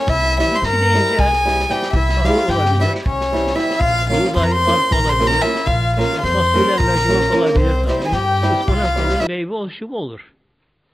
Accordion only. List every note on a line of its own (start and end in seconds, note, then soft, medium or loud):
0.09 0.39 E4 medium
0.41 0.57 E4 medium
0.56 0.63 C5 medium
0.66 1.20 A#4 loud
1.19 1.71 G#4 medium
1.73 1.95 G4 medium
1.94 2.23 E4 loud
2.28 2.51 F4 medium
2.51 2.82 G4 loud
2.82 2.92 E4 medium
3.06 3.54 C#4 medium
3.57 3.80 E4 medium
3.80 4.08 F4 loud
4.10 4.34 F4 medium
4.35 4.44 C5 medium
4.45 4.53 A#4 medium
4.54 4.93 C5 medium
4.93 5.11 A#4 medium
5.10 5.28 C5 medium
5.27 5.44 A#4 medium
5.43 5.67 E4 medium
5.65 5.98 F4 loud
5.99 6.22 F4 medium
6.24 6.76 C5 loud
6.82 7.33 A#4 medium
7.34 7.57 A#3 medium
7.58 7.87 C4 loud
7.89 8.05 C4 medium
8.05 8.12 G#4 medium
8.14 8.61 G4 loud
8.63 8.69 G4 medium
8.68 9.21 F4 medium
9.20 9.27 E4 medium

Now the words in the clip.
Bitki deyince e, tahıl olabilir, buğday, arpa olabilir, e, fasulye, mercimek olabilir tabi, ıspanak olur, meyve olur, şu olur.